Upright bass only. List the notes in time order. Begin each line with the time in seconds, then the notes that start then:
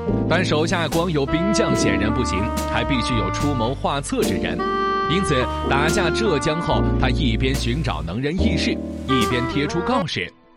0.08 A1
0.92 C#2
1.74 D2
2.84 C2
3.12 A1
3.39 G1
5.05 D2
6.44 muted upright bass stroke
6.70 A#1
8.10 muted upright bass stroke
8.38 D#2